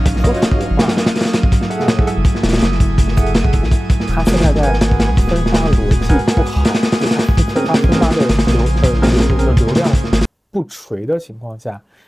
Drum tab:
HH |x---x-x-x---x---x-x-x-x-xxx-x---|x---x---x---x---x---xxxxx---x---|x---x-x-x---x---x---x---x---xxxx|x---x---x---x---x---x---x---x---|
SD |--o-----o-------o-o-o-o-ooo-o---|--o---o-o---------o-ooooo-o-----|--o-----o-----o-------o---o-oooo|--o---o-o---o-----o---o-o-o-----|
BD |o---o-----o-------------------o-|o---------o-----o-----------o---|o---o-----o-o---o---o-----------|o---------o-----o-----------o---|

HH |x---x-x-x---x---x-x-x-x-xxx-x---|x---x---x---x-x-x-x-x-x-x---x---|x---xxxxx---x---x---x-x-x---x-x-|
SD |--o-----o-------o-o-o-o-ooo-o---|--o---o-o---o-o-o-o-o-o-o-o---o-|--o-ooooo---------o-o-o---o-o-o-|
BD |o---o-----o-------------------o-|o---------o---------------------|o---------o-----o-------o-------|